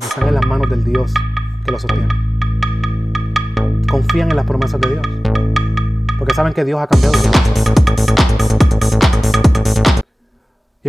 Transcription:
0.00 open hi-hat medium
0.11 closed hi-hat medium
0.11 high woodblock soft
0.21 1.87 A1 medium
0.21 high woodblock soft
0.42 high woodblock medium
0.63 high woodblock soft
0.95 high woodblock soft
1.16 high woodblock medium
1.37 high woodblock soft
1.68 high woodblock soft
1.89 3.55 A1 medium
1.89 high woodblock medium
2.10 high woodblock soft
2.42 high woodblock soft
2.63 high woodblock medium
2.84 high woodblock soft
3.15 high woodblock soft
3.36 high woodblock medium
3.57 5.23 A1 medium
3.57 high woodblock soft
3.88 high woodblock soft
4.09 high woodblock medium
4.30 high woodblock soft
4.62 high woodblock soft
4.83 high woodblock medium
5.04 high woodblock soft
5.25 6.51 A1 medium
5.35 high woodblock soft
5.56 high woodblock medium
5.77 high woodblock soft
6.09 high woodblock soft
6.30 high woodblock medium
6.93 kick loud
6.93 closed hi-hat medium
6.93 crash loud
6.93 high woodblock soft
7.03 7.11 A1 medium
7.03 closed hi-hat medium
7.14 7.21 A1 loud
7.14 open hi-hat loud
7.14 high woodblock medium
7.24 7.32 A1 medium
7.24 closed hi-hat medium
7.35 kick loud
7.35 clap loud
7.35 closed hi-hat medium
7.35 high woodblock soft
7.45 7.52 A1 medium
7.45 closed hi-hat medium
7.56 7.63 A1 loud
7.56 open hi-hat loud
7.66 7.73 A1 medium
7.66 closed hi-hat medium
7.66 high woodblock soft
7.77 kick loud
7.77 closed hi-hat medium
7.87 7.94 A1 medium
7.87 closed hi-hat medium
7.87 high woodblock medium
7.98 8.05 A1 loud
7.98 open hi-hat loud
8.08 8.15 A1 medium
8.08 closed hi-hat medium
8.08 high woodblock soft
8.19 kick loud
8.19 clap loud
8.19 closed hi-hat medium
8.29 8.36 A1 medium
8.29 closed hi-hat medium
8.39 8.47 A1 loud
8.39 open hi-hat medium
8.39 high woodblock soft
8.50 8.57 A1 medium
8.50 closed hi-hat medium
8.60 kick loud
8.60 closed hi-hat medium
8.60 high woodblock medium
8.71 8.78 A1 medium
8.71 closed hi-hat medium
8.81 8.89 A1 loud
8.81 open hi-hat loud
8.81 high woodblock soft
8.92 8.99 A1 medium
8.92 closed hi-hat medium
9.02 kick loud
9.02 clap loud
9.02 closed hi-hat medium
9.13 9.20 A1 medium
9.13 closed hi-hat medium
9.13 high woodblock soft
9.23 9.31 A1 loud
9.23 open hi-hat loud
9.34 9.41 A1 medium
9.34 closed hi-hat medium
9.34 high woodblock medium
9.44 kick loud
9.44 closed hi-hat medium
9.55 9.62 A1 medium
9.55 closed hi-hat medium
9.55 high woodblock soft
9.65 9.73 A1 loud
9.65 open hi-hat loud
9.76 9.83 A1 medium
9.76 closed hi-hat medium
9.86 kick loud
9.86 clap loud
9.86 closed hi-hat medium
9.86 high woodblock soft
9.97 10.01 A1 medium
9.97 closed hi-hat medium

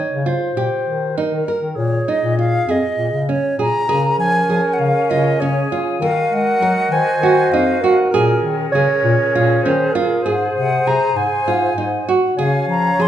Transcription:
0.00 0.21 D#4 medium
0.00 0.27 C#5 medium
0.10 0.34 C#3 medium
0.25 0.52 F4 medium
0.25 1.18 C5 medium
0.55 0.67 A#2 medium
0.55 1.08 G4 medium
0.85 1.21 D#3 medium
1.16 1.43 D#4 medium
1.16 1.77 A#4 medium
1.32 1.44 D#3 medium
1.48 1.73 A#4 medium
1.62 1.74 D#3 medium
1.75 2.01 A#2 medium
1.75 3.58 G#4 medium
1.75 2.11 C#5 medium
2.08 2.34 D#4 medium
2.08 2.38 D#5 medium
2.22 2.58 A#2 medium
2.39 2.64 F4 medium
2.39 2.72 F5 medium
2.67 2.80 F2 medium
2.67 3.20 G#4 medium
2.67 3.30 D#5 medium
2.97 3.10 A#2 medium
3.12 3.37 C#3 medium
3.29 3.55 C#4 medium
3.29 3.59 C#5 medium
3.57 3.70 A#2 medium
3.57 3.85 G#4 medium
3.57 4.17 A#5 medium
3.87 4.12 C#3 medium
3.87 6.00 C#4 medium
3.87 4.41 G#4 medium
3.87 5.41 A#4 medium
3.87 5.99 C#5 medium
3.87 8.09 G#5 medium
4.18 4.43 F3 medium
4.18 4.75 G#5 loud
4.48 4.61 F3 medium
4.48 5.01 G#4 medium
4.73 4.81 F#5 medium
4.79 4.92 C#3 medium
4.79 5.12 F5 medium
5.10 5.34 C#3 medium
5.10 5.37 F4 medium
5.10 5.42 D#5 medium
5.39 5.64 C#3 medium
5.39 5.67 C#4 medium
5.39 6.01 G#4 medium
5.39 5.86 C#5 medium
5.72 5.98 F4 medium
6.00 6.25 D#3 medium
6.00 8.12 F#4 medium
6.00 6.94 A#4 medium
6.00 6.53 A#4 medium
6.00 8.11 D#5 medium
6.00 6.35 F5 medium
6.30 6.55 G#3 medium
6.30 6.93 F#5 loud
6.60 6.73 F#3 medium
6.60 7.14 A#4 medium
6.90 7.03 D#3 loud
6.90 7.83 C5 medium
6.90 7.53 G#5 medium
7.20 7.45 D#3 medium
7.20 7.49 F#4 medium
7.51 7.76 F2 medium
7.51 7.79 D#4 medium
7.51 7.98 F5 medium
7.81 8.09 F#4 medium
7.81 8.10 A#4 medium
8.10 8.37 A#2 medium
8.10 10.23 C#4 medium
8.10 12.13 G#4 medium
8.10 8.65 G#4 medium
8.10 8.43 A#4 medium
8.10 10.23 A#4 medium
8.42 8.67 D#3 medium
8.72 8.85 C#3 medium
8.72 9.26 G#4 medium
8.72 9.65 C#5 loud
9.03 9.16 A#2 medium
9.35 9.59 A#2 medium
9.35 9.61 F4 medium
9.63 9.89 D#3 medium
9.63 9.91 C#4 medium
9.63 9.94 C5 loud
9.92 10.21 F4 medium
9.92 10.22 A#4 medium
10.22 10.49 G#2 medium
10.22 10.77 G#4 medium
10.22 12.02 C5 medium
10.22 12.14 C5 medium
10.22 12.09 G#5 medium
10.55 10.80 C3 medium
10.55 10.89 F#5 medium
10.86 10.98 C3 medium
10.86 11.38 G#4 medium
10.86 11.18 A#5 medium
11.16 11.28 G#2 medium
11.16 12.08 G#5 medium
11.46 11.70 G#2 medium
11.46 11.73 F4 medium
11.76 12.00 G#2 medium
11.76 12.03 D#4 medium
12.09 12.34 F#4 medium
12.37 12.61 C#3 medium
12.37 13.08 C#4 medium
12.37 12.89 G#4 medium
12.37 13.08 C#5 medium
12.37 13.08 F5 medium
12.37 12.66 G#5 medium
12.67 12.91 F3 medium
12.67 13.03 A#5 medium
12.98 13.08 F3 medium
12.98 13.08 G#4 medium
12.98 13.08 C6 medium

